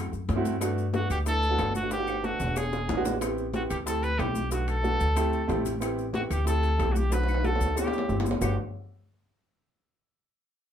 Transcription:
Already playing: F#2
0.12 F#2, high bongo, high conga, maracas
0.28 G2, high bongo, low bongo, high conga, high timbale, low timbale, maracas
0.36 A3 C4 E4 F#4
0.45 high bongo, high conga, high timbale, maracas
0.61 A3 B3 D4 F#4, high bongo, high conga, high timbale, claves, maracas
0.78 high bongo, high conga, maracas
0.93 A3 B3 D4 F#4, high bongo, high conga, high timbale, low timbale, maracas
1.10 D2 G4, high bongo, high conga, high timbale, claves, maracas
1.25 A3 B3 D4 E4 A4, high bongo, high conga, maracas
1.43 high bongo, high conga, high timbale, maracas
1.49 A3 B3 D4 F#4
1.58 G1, high bongo, low bongo, high conga, high timbale, low timbale, claves, maracas
1.75 F#4, high conga, maracas
1.82 A3 B3 D4 F#4
1.91 G4, high bongo, high conga, high timbale, maracas
1.97 A3 B3 D4 F#4
2.07 high conga, high timbale, claves, maracas
2.23 A3 B3 D4 F#4 A4, high bongo, high conga, maracas
2.40 E1, high bongo, high conga, low timbale, maracas
2.56 G#4, high bongo, high conga, low timbale, claves, maracas
2.73 high bongo, high conga, low timbale, maracas
2.89 A1, low bongo, high conga, low timbale, maracas
2.96 G#3 B3 D4 F#4
3.05 low bongo, high conga, low timbale, maracas
3.20 B3 C4 E4 G4, high bongo, high conga, high timbale, claves, maracas
3.38 high bongo, high conga, maracas
3.53 B3 C4 E4 F#4 G4, high bongo, high conga, high timbale, low timbale, maracas
3.70 D2 G4, high bongo, high conga, high timbale, claves, maracas
3.86 A3 C4 E4 G4 A4, high bongo, high conga, maracas
4.03 B4, high bongo, high conga, high timbale, maracas
4.18 B1 A3 C4 E4 G4, high bongo, low bongo, high conga, high timbale, low timbale, claves, maracas
4.35 high conga, maracas
4.50 A3 B3 D4 F#4, high bongo, high conga, high timbale, maracas
4.68 A4, high conga, high timbale, claves, maracas
4.83 A3 B3 D4 F#4, high bongo, high conga, low timbale, maracas
5.00 D2, high bongo, high conga, high timbale, maracas
5.16 A3 C4 E4 G4, high bongo, high conga, high timbale, claves, maracas
5.33 high bongo, high conga, maracas
5.48 A1 A3 C4 E4 G4, high bongo, low bongo, high conga, high timbale, low timbale, maracas
5.65 high bongo, high conga, high timbale, maracas
5.80 B3 C4 E4 G4, high bongo, high conga, high timbale, claves, maracas
5.98 high bongo, high conga, maracas
6.13 B3 C4 E4 F#4 G4, high bongo, high conga, high timbale, low timbale, maracas
6.30 D2 G4, high bongo, high conga, high timbale, claves, maracas
6.45 A3 C4 E4 G4 A4, high bongo, high conga, maracas
6.63 high bongo, high conga, high timbale, maracas
6.78 B1 A3 C4 E4 G4, high bongo, low bongo, high conga, high timbale, low timbale, claves, maracas
6.92 F#4, high conga, maracas
6.97 G4
7.10 A3 B3 D4 F#4 B4, high bongo, high conga, high timbale, maracas
7.23 high timbale
7.28 high conga, claves, maracas
7.34 high timbale
7.43 A3 B3 D4 F#4 A4, high bongo, high conga, maracas
7.55 low timbale
7.60 D2, high bongo, maracas
7.66 high timbale
7.75 A3 C4 E4 G4, high bongo, high conga, low timbale, claves, maracas
7.87 high bongo, low timbale
7.92 high conga, maracas
7.98 low bongo, low timbale
8.09 G1 A3 C4 E4 G4, high conga, maracas
8.20 low bongo, low timbale
8.25 high conga, maracas
8.31 low bongo, low timbale
8.41 G1 A3 B3 D4 F#4 G4, low bongo, low conga, low timbale, claves, maracas

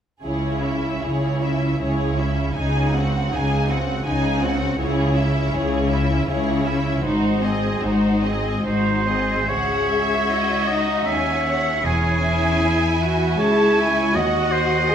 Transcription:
0.23 C#2 C#3 E4 G#4 C#5
0.62 C#4 E4 E5
1.02 C#2 C#3 E4 G#4 C#5
1.42 C#4 E4 E5
1.80 C#2 C#3 E4 G#4 C#5
2.18 C#4 E4 E5
2.56 C#2 C#3 D#4 G#4 G#5
2.94 C4 F#4 F#5
3.32 C#2 C#3 D#4 G#4 G#5
3.68 C4 F#4 F#5
4.04 C#2 C#3 D#4 G#4 G#5
4.41 C4 F#4 F#5
4.77 C#2 C#3 E4 G#4 C#5
5.15 C#4 E4 E5
5.53 C#2 C#3 E4 G#4 C#5
5.90 C#4 E4 E5
6.28 C#2 C#3 E4 G#4 C#5
6.65 C#4 E4 E5
7.03 G#1 G#2 D#4 F#4 C5
7.42 C4 G#4 D#5
7.82 G#1 G#2 D#4 F#4 C5
8.22 C4 G#4 D#5
8.64 G#1 G#2 D#4 F#4 C5
9.06 C4 G#4 D#5
9.48 C#2 F#4 G#4 C#5 E5 F#5
9.89 E5
10.29 E4 D#5
10.68 D#4 D#5
11.06 D#2 C#4 C#5 E5 G#5
11.45 F#5
11.84 E1 E2 C#4 E4 G#4 C#5 G#5
12.25 E5
12.63 E4
13.01 F#4
13.39 C#2 E4 G#4 C#5 E5 A5
13.78 E4 G#5
14.15 D#2 F#4 D#5 F#5
14.52 C5
14.88 G#4 D#5

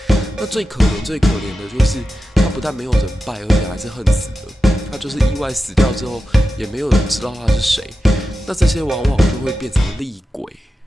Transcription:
0.09 kick, snare, cowbell
0.23 closed hi-hat
0.38 open hi-hat, cowbell
0.52 snare, closed hi-hat
0.80 kick, snare, crash
1.23 kick, snare, crash
1.80 kick, closed hi-hat, cowbell
1.94 closed hi-hat
2.09 closed hi-hat
2.22 closed hi-hat
2.37 kick, snare, cowbell
2.50 closed hi-hat
2.65 closed hi-hat
2.79 closed hi-hat
2.92 kick, closed hi-hat, cowbell
3.08 closed hi-hat
3.21 closed hi-hat
3.35 closed hi-hat
3.50 kick, snare, cowbell
3.64 closed hi-hat
3.78 open hi-hat
3.92 closed hi-hat
4.06 kick, closed hi-hat, cowbell
4.21 closed hi-hat
4.36 closed hi-hat
4.49 closed hi-hat
4.64 kick, snare, cowbell
4.78 closed hi-hat
4.93 closed hi-hat
5.06 snare, closed hi-hat
5.20 kick, closed hi-hat, cowbell
5.35 closed hi-hat
5.49 closed hi-hat
5.64 closed hi-hat
5.78 kick, snare, cowbell
5.93 closed hi-hat
6.06 open hi-hat
6.20 closed hi-hat
6.34 kick, closed hi-hat, cowbell
6.49 closed hi-hat
6.64 closed hi-hat
6.77 closed hi-hat
6.92 kick, snare, cowbell
7.06 closed hi-hat
7.21 closed hi-hat
7.35 closed hi-hat
7.48 kick, closed hi-hat, cowbell
7.63 closed hi-hat
7.77 closed hi-hat
7.91 closed hi-hat
8.05 kick, snare, cowbell
8.20 closed hi-hat
8.33 open hi-hat
8.47 closed hi-hat
8.62 kick, closed hi-hat, cowbell
8.76 closed hi-hat
8.90 closed hi-hat, cowbell
9.04 kick, closed hi-hat
9.19 kick, snare, cowbell
9.33 closed hi-hat
9.47 closed hi-hat, cowbell
9.62 closed hi-hat
9.76 kick, crash

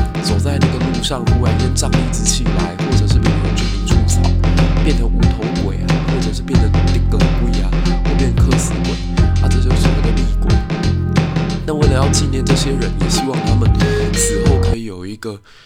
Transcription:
Already playing: F3 G#3 D#4
0.00 G4
0.15 snare
0.28 F1, closed hi-hat
0.61 snare, closed hi-hat
0.81 snare
0.94 closed hi-hat
1.26 F1 F3 G#3 D#4, kick, closed hi-hat
1.32 G4
1.46 snare
1.59 closed hi-hat
1.93 snare, closed hi-hat
2.26 closed hi-hat
2.46 snare
2.57 F3 G#3 D#4, closed hi-hat
2.63 G4
2.79 snare
2.92 G1, closed hi-hat
3.10 kick
3.25 snare, closed hi-hat
3.45 snare
3.58 open hi-hat
3.90 F1 F3 C4 C#4, kick, closed hi-hat
3.96 G4
4.09 closed hi-hat
4.24 closed hi-hat
4.44 snare
4.57 snare, closed hi-hat
4.77 snare
4.90 closed hi-hat
5.20 F3 C4, kick, closed hi-hat
5.24 C#4 G4
5.42 snare
5.56 F1, closed hi-hat
5.89 snare, closed hi-hat
6.08 snare
6.22 closed hi-hat
6.53 F1 F3 C4, kick, closed hi-hat
6.57 C#4 G4
6.74 snare
6.87 closed hi-hat
7.20 snare, closed hi-hat
7.53 closed hi-hat
7.72 snare
7.85 F3 C4 C#4, closed hi-hat
7.91 G4
8.05 snare
8.19 A#1, closed hi-hat
8.37 kick
8.51 snare, closed hi-hat
8.71 snare
8.84 open hi-hat
9.04 F1
9.17 F1 F3 G#3 D#4, kick, closed hi-hat
9.23 G4
9.36 closed hi-hat
9.51 closed hi-hat
9.70 snare
9.84 snare, closed hi-hat
10.04 snare
10.17 closed hi-hat
10.47 F3 G#3 D#4, kick, closed hi-hat
10.53 G4
10.70 snare
10.83 F1, closed hi-hat
11.16 snare, closed hi-hat
11.36 snare
11.50 closed hi-hat
11.81 F1 F3 G#3 D#4, kick, closed hi-hat
11.86 G4
12.02 snare
12.15 closed hi-hat
12.49 snare, closed hi-hat
12.82 closed hi-hat
13.01 snare
13.12 F3 G#3 D#4, closed hi-hat
13.18 G5
13.34 snare
13.47 G1, closed hi-hat
13.65 kick
13.80 G#4, snare, closed hi-hat
14.00 snare
14.14 A#4, open hi-hat
14.44 F1 F3 C4, kick, closed hi-hat
14.48 C#4 G4
14.65 closed hi-hat

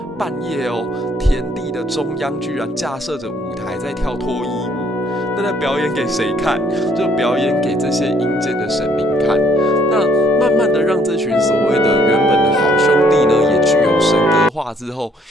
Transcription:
Already playing: F#1 E3 C#4 A#4
0.15 B1 D3 B3 F#4 B4
1.71 E4 B4
2.23 D4 C#5
2.73 B3 D5
3.23 B1 D3 B3 F#4 C#5
3.70 B4
4.18 A4
4.62 B4
5.97 A#1 F#3 E4 C#5
6.43 D5
6.88 E5
7.32 B1 D4 D5
7.79 E5
8.21 F#5
8.66 D2 A3 F#4 E5
9.13 D5
9.57 C#5
10.00 D5
11.30 C#2 G3 A4 E5
11.72 F#5
12.14 G5
12.56 D2 F#3 B4
13.00 C#5
13.42 D5
13.84 A1 E3 A3 G4 C5
14.27 B4

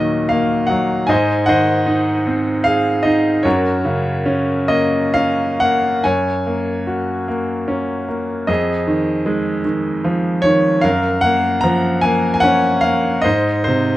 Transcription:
Already playing: D#2 A#2 D#3 F#3 A#4 D#5 F#5
0.29 A#3 F5
0.67 F#3 F#5
1.07 G#2 C5 D#5 G#5
1.46 D#3 C5 D#5 F#5
1.86 D#4
2.27 C4
2.64 G#4 F5
3.03 D#4 D#5
3.43 F#2 F#4 A#4 C#5
3.85 C#3
4.26 C#4
4.68 A#3 D#5
5.14 C#4 F5
5.60 A#3 F#5
6.04 F#2 C#5 G#5
6.47 A#3
6.87 F#4
7.28 A#3
7.68 C#4
8.08 A#3
8.47 F2 G#4 D#5
8.87 D#3
9.26 G#3
9.65 D#3
10.04 F3
10.42 D#3 C#5
10.81 F#2 A#4 F5
11.21 A#3 F#5
11.61 F3 A#5
12.01 A#3 G#5
12.34 G#5
12.40 C#4 F#5
12.81 A#3 F5
13.22 G#2 C5 D#5
13.64 C3 C5

